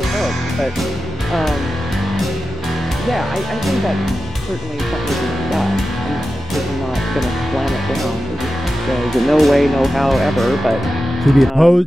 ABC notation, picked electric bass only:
X:1
M:4/4
L:1/8
Q:"Swing" 1/4=83
K:Em
V:1 name="Picked electric bass" clef=bass
E,,, E,,, E,,, A,,, E,,, G,,, E,,, E,,, | D,,2 G,,, E,,, z ^A,,, E,,, G,,, | E,,, E,,, E,,, A,,, E,,, G,,, E,,, E,,, | ^A,,,2 E,,,2 G,,,2 E,,,2 |]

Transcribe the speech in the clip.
of folks. But um, yeah, I, I think that's certainly something we can discuss. I'm certainly not going to slam it down as, as a no way, no how ever. But so you'd be opposed.